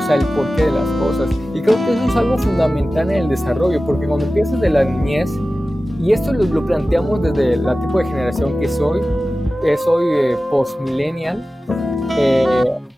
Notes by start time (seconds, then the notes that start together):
Already playing: F#3 A3 B3 E4 F#4
0.20 D4, kick, closed hi-hat
0.58 A1 G3 C4 E4 B4, kick, closed hi-hat
1.31 muted fretless electric bass stroke, kick, closed hi-hat
1.68 G3 B3 C4 E4, snare, closed hi-hat
2.07 A1 G4
2.37 G#4
2.42 C2 A4, kick, closed hi-hat
2.78 D2 F#3 A3 B3 E4, kick, closed hi-hat
3.17 F#4
3.54 E4, closed hi-hat
3.89 D2 F#3 A3 B3 D4 E4, finger snap, closed hi-hat
4.30 E4
4.64 F#1 F#4, kick, closed hi-hat
4.99 G1 E3 A3 B3 D4, kick, closed hi-hat
5.04 G4
5.76 closed hi-hat
6.11 G1 E3 A3 B3 D4 E4, finger snap, closed hi-hat
6.51 G4
6.86 C2 A4, kick, closed hi-hat
7.23 D2 F#3 A3 B3 E4, kick, closed hi-hat
7.65 F#4
7.98 closed hi-hat
8.34 D2 F#3 A3 B3 E4, finger snap, closed hi-hat
8.39 B4
9.08 G1, kick, closed hi-hat
9.46 kick, crash
9.51 C5
11.68 D2 F#3 A3 B3 E4
12.09 E4
12.45 F#4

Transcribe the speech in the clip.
sea, el porqué de las cosas. Y creo que eso es algo fundamental en el desarrollo, porque cuando empiezas de la niñez, y esto lo, lo planteamos desde la tipo de generación que soy, que soy eh, post-millennial, eh,